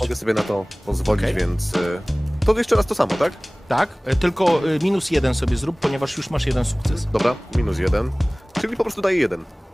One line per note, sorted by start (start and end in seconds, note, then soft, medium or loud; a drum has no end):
0.00 0.14 C#2 loud
0.00 closed hi-hat medium
0.37 snare loud
0.37 clap medium
0.37 closed hi-hat medium
0.71 closed hi-hat medium
0.91 1.04 B1 medium
1.05 1.35 G#1 loud
1.05 closed hi-hat medium
1.39 1.69 G#1 medium
1.39 closed hi-hat medium
1.74 snare loud
1.74 clap medium
1.74 closed hi-hat medium
2.08 2.37 D2 loud
2.08 closed hi-hat medium
2.42 kick loud
2.42 closed hi-hat loud
2.75 kick loud
2.75 closed hi-hat medium
3.10 snare loud
3.10 clap medium
3.10 closed hi-hat medium
3.44 closed hi-hat medium
3.78 closed hi-hat medium
4.12 kick loud
4.12 closed hi-hat medium
4.46 snare loud
4.46 clap medium
4.46 closed hi-hat medium
4.81 closed hi-hat medium
5.15 5.60 C#2 loud
5.15 closed hi-hat medium
5.48 kick loud
5.48 closed hi-hat medium
5.82 snare loud
5.82 clap medium
5.82 closed hi-hat medium
6.17 closed hi-hat medium
6.37 6.49 B1 medium
6.51 6.80 G#1 loud
6.51 closed hi-hat medium
6.85 7.14 G#1 medium
6.85 kick loud
6.85 closed hi-hat medium
7.19 snare loud
7.19 clap medium
7.19 closed hi-hat medium
7.53 7.83 D2 loud
7.53 kick loud
7.53 closed hi-hat medium
7.87 8.32 C#2 loud
7.87 kick loud
7.87 closed hi-hat medium
8.21 kick loud
8.21 closed hi-hat medium
8.55 snare loud
8.55 clap medium
8.55 closed hi-hat medium